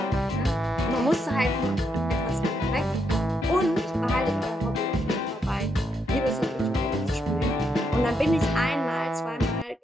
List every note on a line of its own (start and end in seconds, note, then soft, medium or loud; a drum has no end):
0.00 0.11 G3 loud
0.00 0.16 C4 medium
0.00 0.16 E4 medium
0.00 0.16 G4 medium
0.00 0.15 C5 medium
0.12 0.26 C2 loud
0.12 0.28 G3 loud
0.12 kick medium
0.12 open hi-hat medium
0.29 0.46 G1 medium
0.29 0.40 A3 medium
0.29 0.43 C4 medium
0.29 0.43 E4 medium
0.29 0.43 G4 medium
0.29 0.42 C5 medium
0.29 closed hi-hat medium
0.45 0.71 A1 loud
0.45 1.08 E3 loud
0.45 kick loud
0.45 closed hi-hat loud
0.45 cowbell medium
0.64 muted clean electric guitar stroke soft
0.64 closed hi-hat soft
0.78 0.91 G3 medium
0.78 0.99 C4 medium
0.78 1.00 E4 medium
0.78 1.00 G4 medium
0.78 1.00 D5 medium
0.78 kick medium
0.78 closed hi-hat medium
0.96 1.07 A3 medium
0.96 muted fingered electric bass stroke medium
0.96 snare soft
0.96 closed hi-hat soft
1.12 1.74 E3 loud
1.12 muted fingered electric bass stroke soft
1.12 snare loud
1.12 cowbell medium
1.29 1.42 A2 medium
1.29 1.40 A3 medium
1.29 closed hi-hat soft
1.44 1.66 C4 loud
1.44 1.66 E4 medium
1.44 1.66 G4 medium
1.44 1.66 C5 loud
1.44 muted clean electric guitar stroke soft
1.44 kick loud
1.44 open hi-hat medium
1.62 1.75 G2 medium
1.62 1.73 G3 medium
1.62 snare soft
1.62 closed hi-hat soft
1.77 2.73 E3 loud
1.77 muted clean electric guitar stroke soft
1.77 muted fingered electric bass stroke medium
1.77 kick loud
1.77 closed hi-hat medium
1.77 cowbell medium
1.94 2.08 E2 medium
1.94 2.05 A3 medium
1.94 closed hi-hat soft
2.10 2.22 A3 medium
2.10 2.29 C4 medium
2.10 2.29 E4 medium
2.10 2.30 G4 medium
2.10 2.30 D5 medium
2.10 kick loud
2.10 closed hi-hat medium
2.29 2.41 C2 medium
2.29 snare soft
2.29 closed hi-hat soft
2.43 2.55 G3 medium
2.43 2.58 C4 medium
2.43 2.59 E4 medium
2.43 2.59 G4 medium
2.43 2.59 C5 medium
2.43 snare loud
2.43 cowbell medium
2.60 2.74 C2 medium
2.60 2.81 C4 medium
2.60 2.81 E4 medium
2.60 2.81 G4 medium
2.60 2.80 C5 medium
2.60 muted clean electric guitar stroke soft
2.60 kick medium
2.60 snare soft
2.60 closed hi-hat soft
2.77 2.94 F#1 medium
2.77 2.92 G3 loud
2.77 open hi-hat medium
2.94 3.11 G1 medium
2.94 3.05 A3 medium
2.94 closed hi-hat medium
3.09 3.36 A1 loud
3.09 3.42 E3 loud
3.09 3.21 A3 loud
3.09 kick loud
3.09 closed hi-hat loud
3.09 cowbell medium
3.29 closed hi-hat soft
3.42 5.39 E3 loud
3.42 3.61 C4 medium
3.42 3.61 E4 loud
3.42 3.62 G4 loud
3.42 3.62 D5 loud
3.42 muted clean electric guitar stroke soft
3.42 kick medium
3.42 closed hi-hat medium
3.61 3.71 A3 medium
3.61 muted fingered electric bass stroke soft
3.61 snare soft
3.61 closed hi-hat medium
3.76 muted fingered electric bass stroke soft
3.76 snare loud
3.76 cowbell medium
3.94 4.07 A2 medium
3.94 closed hi-hat soft
4.08 4.21 G3 medium
4.08 4.28 C4 medium
4.08 4.28 E4 loud
4.08 4.28 G4 loud
4.08 4.29 D5 loud
4.08 kick loud
4.08 closed hi-hat medium
4.26 4.40 G2 medium
4.26 snare soft
4.26 closed hi-hat medium
4.42 muted fingered electric bass stroke medium
4.42 closed hi-hat medium
4.42 cowbell medium
4.60 4.73 C2 medium
4.60 4.71 A3 medium
4.60 closed hi-hat soft
4.75 4.94 C4 medium
4.75 4.94 E4 medium
4.75 4.95 G4 medium
4.75 4.95 C5 loud
4.75 muted clean electric guitar stroke soft
4.75 closed hi-hat medium
4.93 5.06 D2 loud
4.93 5.04 G3 medium
4.93 kick medium
4.93 snare soft
4.93 closed hi-hat soft
5.08 5.21 G3 medium
5.08 5.30 C4 medium
5.08 5.30 E4 medium
5.08 5.30 G4 loud
5.08 5.30 C5 loud
5.08 snare loud
5.08 cowbell medium
5.27 snare soft
5.27 closed hi-hat soft
5.42 5.56 C2 medium
5.42 muted clean electric guitar stroke medium
5.42 kick loud
5.42 open hi-hat medium
5.60 5.76 G1 loud
5.60 5.70 A3 medium
5.60 closed hi-hat medium
5.75 6.02 A1 loud
5.75 kick loud
5.75 closed hi-hat loud
5.75 cowbell medium
5.93 muted clean electric guitar stroke medium
5.93 closed hi-hat soft
6.08 7.10 C3 loud
6.08 6.21 G3 medium
6.08 6.27 C4 medium
6.08 6.27 E4 medium
6.08 6.27 G4 medium
6.08 6.28 D5 loud
6.08 kick loud
6.08 closed hi-hat medium
6.26 6.37 A3 medium
6.26 muted fingered electric bass stroke soft
6.26 snare soft
6.26 closed hi-hat soft
6.42 muted fingered electric bass stroke medium
6.42 snare loud
6.42 cowbell medium
6.59 6.72 A2 loud
6.59 6.70 A3 medium
6.59 closed hi-hat soft
6.74 6.93 C4 medium
6.74 6.93 E4 loud
6.74 6.94 G4 loud
6.74 6.94 C5 loud
6.74 kick loud
6.74 closed hi-hat medium
6.92 7.05 G2 loud
6.92 7.03 G3 loud
6.92 snare soft
6.92 closed hi-hat medium
7.07 8.10 D3 loud
7.07 muted clean electric guitar stroke soft
7.07 muted fingered electric bass stroke soft
7.07 kick loud
7.07 closed hi-hat medium
7.07 cowbell medium
7.26 7.38 E2 medium
7.26 7.36 A3 medium
7.26 closed hi-hat soft
7.41 7.53 A3 medium
7.41 7.62 C4 medium
7.41 7.62 E4 medium
7.41 7.63 G4 loud
7.41 7.63 D5 loud
7.41 kick loud
7.41 closed hi-hat medium
7.60 7.71 C2 medium
7.60 snare soft
7.60 closed hi-hat soft
7.75 7.86 G3 medium
7.75 7.89 C4 medium
7.75 7.89 E4 medium
7.75 7.90 G4 medium
7.75 7.90 C5 medium
7.75 snare loud
7.75 cowbell medium
7.92 8.04 C2 loud
7.92 8.09 C4 medium
7.92 8.09 E4 medium
7.92 8.09 G4 medium
7.92 8.09 C5 medium
7.92 muted clean electric guitar stroke soft
7.92 kick loud
7.92 snare soft
7.92 closed hi-hat soft
8.08 8.22 F#1 medium
8.08 9.42 E3 loud
8.08 open hi-hat medium
8.26 8.38 G1 medium
8.26 8.36 A3 medium
8.26 closed hi-hat medium
8.41 8.64 A1 loud
8.41 8.64 C4 loud
8.41 8.64 E4 loud
8.41 8.64 G4 loud
8.41 kick loud
8.41 snare loud
8.41 crash medium
9.40 9.62 A1 loud
9.40 9.62 C3 medium
9.40 9.62 C4 loud
9.40 9.62 E4 loud
9.40 9.62 G4 loud
9.40 kick loud
9.40 snare loud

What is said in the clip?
auch, ne? Man musste halt nur etwas länger weg. Und behaltet euer Hobby auf jeden Fall bei. Ich liebe es ja, Beachvolleyball zu spielen. Und dann bin ich einmal, zweimal,